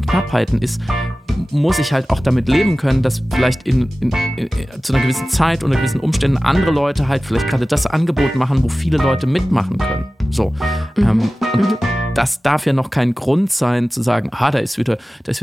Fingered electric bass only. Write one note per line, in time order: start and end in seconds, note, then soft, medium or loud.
0.09 0.28 G1 loud
0.49 0.87 A1 medium
0.90 1.09 A#1 medium
2.11 2.49 F1 loud
2.51 2.70 G1 medium
2.91 3.30 A1 loud
3.32 3.51 F1 loud
3.73 4.11 G1 medium
4.13 4.32 A1 medium
5.34 5.72 G1 loud
5.75 5.94 A1 medium
6.14 6.53 A#1 loud
6.56 6.75 F1 medium
6.97 7.35 G1 medium
7.37 7.56 A1 medium
8.58 8.96 D#2 loud
8.99 9.18 F2 medium
9.39 9.78 F#2 loud
9.80 9.99 C2 medium
10.21 10.59 D2 medium
10.62 10.81 D#2 medium
11.84 12.21 A#1 medium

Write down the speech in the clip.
Knappheiten ist, muss ich halt auch damit leben können, dass vielleicht in, in, in, zu einer gewissen Zeit unter gewissen Umständen andere Leute halt vielleicht gerade das Angebot machen, wo viele Leute mitmachen können. So. Mhm. Ähm, und mhm das darf ja noch kein Grund sein, zu sagen, ah, da ist wieder, da ist